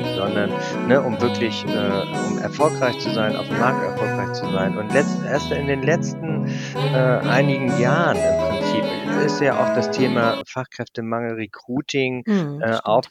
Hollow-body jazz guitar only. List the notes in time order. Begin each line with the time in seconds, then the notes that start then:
Already playing: B2
0.23 D#3 F#3 A3 B3
0.70 D#3 F#3 A3 B3
1.18 G#2
1.65 D#3 F#3 G#3 B3
2.12 D#3 F#3 G#3 B3
2.58 C#3
3.04 C#3 E3 G#3 B3
3.50 C#3 E3 G#3 B3
3.96 B2
4.42 E3 F#3 A3 B3
4.89 D#3 F#3 A3 B3
5.36 E2
5.82 C#3 E3 G#3 B3
6.27 C#3 E3 G#3 B3
6.76 D3
7.21 D3 F#3 A3 C#4
7.67 D3 F#3 A3 C#4
8.14 E2
8.59 E3 G#3 B3 D4
9.04 E3 G#3 B3 D4
9.51 A2
9.96 E3 G#3 A3 C#4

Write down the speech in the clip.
nehmen, sondern, ne, um wirklich, äh um erfolgreich zu sein, auf dem Markt erfolgreich zu sein. Und letzt erst in den letzten, äh, einigen Jahren im Prinzip ist ja auch das Thema Fachkräftemangel, Recruiting, Mhm, äh, stimmt.